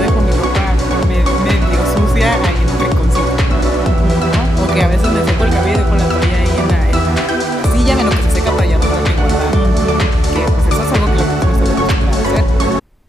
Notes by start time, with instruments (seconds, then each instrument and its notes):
Already playing: grand piano C#4 F#4
0.07 analog synth bass B1, grand piano D3 B3 F#4 C#5, supersaw synth C#4 D4 F#4 B4 C#5, synth pluck C#6, kick, closed hi-hat
0.20 closed hi-hat
0.32 open hi-hat
0.43 analog synth bass B1, supersaw synth C#4 D4 F#4 B4 C#5, synth pluck C#6, closed hi-hat
0.55 kick, clap, closed hi-hat
0.67 closed hi-hat
0.79 open hi-hat
0.90 analog synth bass B1, grand piano D3 B3 F#4 C#5, supersaw synth C#4 D4 F#4 B4 C#5, synth pluck C#6, closed hi-hat
1.03 kick, closed hi-hat
1.14 closed hi-hat
1.26 analog synth bass B1, supersaw synth C#4 D4 F#4 B4 C#5, synth pluck C#6, open hi-hat
1.38 closed hi-hat
1.50 kick, clap, open hi-hat
1.61 analog synth bass B1, grand piano B3 D4 F#4 E5, supersaw synth C#4 D4 F#4 B4 E5, synth pluck E6, closed hi-hat
1.73 grand piano B3 D4 F#4 D5, open hi-hat
1.85 closed hi-hat
1.96 grand piano D3 B3 F#4 C#5, supersaw synth C#4 D4 F#4 B4 C#5, synth pluck C#6, kick, closed hi-hat
2.09 closed hi-hat
2.21 open hi-hat
2.32 analog synth bass B1, supersaw synth C#4 D4 F#4 B4 C#5, synth pluck C#6, closed hi-hat
2.44 kick, clap, closed hi-hat
2.56 clap, open hi-hat
2.68 open hi-hat
2.79 analog synth bass B1, grand piano D3 B3 F#4 C#5, supersaw synth C#4 D4 F#4 B4 C#5, synth pluck C#6, closed hi-hat
2.92 kick, closed hi-hat
3.03 closed hi-hat
3.15 analog synth bass B1, supersaw synth C#4 D4 F#4 B4 C#5, synth pluck C#6, open hi-hat
3.27 closed hi-hat
3.39 kick, clap, closed hi-hat
3.50 analog synth bass B1, grand piano B3 D4 F#4 E5, supersaw synth C#4 D4 F#4 B4 E5, synth pluck E6, closed hi-hat
3.62 grand piano B3 D4 F#4 D5, open hi-hat
3.74 closed hi-hat
3.85 analog synth bass E2, grand piano B3 E4 G4 E5, supersaw synth B3 E4 G4 B4, synth pluck E6, kick, closed hi-hat
3.98 closed hi-hat
4.10 open hi-hat
4.21 analog synth bass E2, supersaw synth B3 E4 G4 B4 E5, synth pluck E6, closed hi-hat
4.33 kick, clap, closed hi-hat
4.45 closed hi-hat
4.57 open hi-hat
4.67 analog synth bass E2, grand piano B3 E4 G4 E5, supersaw synth B3 E4 G4 B4 D5, synth pluck D6, closed hi-hat
4.81 kick, closed hi-hat
4.92 closed hi-hat
5.04 analog synth bass E2, supersaw synth B3 E4 G4 B4 E5, synth pluck E6, open hi-hat
5.16 closed hi-hat
5.28 kick, clap, open hi-hat
5.39 analog synth bass E2, grand piano B3 E4 G4 G5, supersaw synth B3 E4 G4 B4 G5, synth pluck G6, closed hi-hat
5.51 grand piano B3 E4 G4 F#5, open hi-hat
5.63 closed hi-hat
5.74 analog synth bass E2, grand piano B3 E4 G4 E5, supersaw synth B3 E4 G4 B4 E5, synth pluck E6, kick, closed hi-hat
5.87 closed hi-hat
5.99 open hi-hat
6.10 analog synth bass E2, supersaw synth B3 E4 G4 B4 E5, synth pluck E6, closed hi-hat
6.22 kick, clap, closed hi-hat
6.34 clap, open hi-hat
6.46 open hi-hat
6.57 analog synth bass E2, grand piano B3 E4 G4 E5, supersaw synth B3 E4 G4 B4 D5, synth pluck D6, closed hi-hat
6.70 kick, closed hi-hat
6.81 closed hi-hat
6.92 analog synth bass E2, grand piano B3 E4 G4 G5, supersaw synth B3 E4 G4 B4 E5, synth pluck E6, open hi-hat
7.05 closed hi-hat
7.17 clap, closed hi-hat
7.29 supersaw synth B3 E4 G4 B4 G5, synth pluck G6, closed hi-hat
7.40 open hi-hat
7.52 closed hi-hat
7.63 analog synth bass D2, grand piano A3 D4 F#4 D5, supersaw synth A3 D4 F#4 A4 D5, synth pluck D6, kick, closed hi-hat, crash
7.76 closed hi-hat
7.88 open hi-hat, ride
7.99 analog synth bass D2, supersaw synth A3 D4 F#4 A4 D5, synth pluck D6, closed hi-hat
8.11 kick, clap, closed hi-hat
8.23 closed hi-hat
8.35 open hi-hat, ride
8.46 analog synth bass D2, grand piano A3 D4 F#4 D5, supersaw synth A3 D4 F#4 A4 B4, synth pluck B5, closed hi-hat
8.59 kick, closed hi-hat
8.70 closed hi-hat
8.82 analog synth bass D2, supersaw synth A3 D4 F#4 A4 D5, synth pluck D6, open hi-hat, ride
8.94 closed hi-hat
9.06 kick, clap, open hi-hat
9.17 analog synth bass D2, grand piano A3 D4 F#4 F#5, supersaw synth A3 D4 F#4 A4 F#5, synth pluck F#6, closed hi-hat
9.29 grand piano A3 D4 F#4 E5, open hi-hat, ride
9.41 closed hi-hat
9.52 analog synth bass D2, grand piano A3 D4 F#4 D5, supersaw synth A3 D4 D5, synth pluck D6, kick, closed hi-hat
9.65 closed hi-hat
9.77 open hi-hat, ride
9.88 analog synth bass D2, supersaw synth A3 D4 F#4 A4 D5, synth pluck D6, closed hi-hat
10.00 kick, clap, closed hi-hat
10.12 clap, open hi-hat
10.24 open hi-hat, ride
10.34 analog synth bass D2, grand piano A3 D4 F#4 D5, supersaw synth A3 D4 F#4 A4 B4, synth pluck B5, closed hi-hat
10.47 kick, closed hi-hat
10.59 closed hi-hat
10.71 analog synth bass D2, supersaw synth A3 D4 F#4 A4 D5, synth pluck D6, open hi-hat, ride
10.83 closed hi-hat
10.95 kick, clap, closed hi-hat
11.06 analog synth bass D2, grand piano A3 D4 F#4 F#5, supersaw synth A3 D4 F#4 A4 F#5, synth pluck F#6, closed hi-hat
11.18 grand piano A3 D4 F#4 E5, open hi-hat, ride
11.30 closed hi-hat
11.41 analog synth bass F#1, grand piano A3 C#4 F#4 C#5, supersaw synth A3 C#4 F#4 A4 C#5, synth pluck C#6, kick, closed hi-hat
11.54 closed hi-hat
11.66 open hi-hat, ride
11.77 analog synth bass F#1, supersaw synth A3 C#4 F#4 A4 C#5, synth pluck C#6, closed hi-hat
11.89 kick, clap, closed hi-hat
12.01 closed hi-hat
12.13 open hi-hat, ride
12.23 analog synth bass F#1, grand piano A3 C#4 F#4 C#5, supersaw synth A3 C#4 F#4 A4 B4, synth pluck B5, closed hi-hat
12.36 kick, closed hi-hat
12.48 closed hi-hat
12.60 analog synth bass F#1, supersaw synth A3 C#4 F#4 A4 C#5, synth pluck C#6, open hi-hat, ride
12.72 closed hi-hat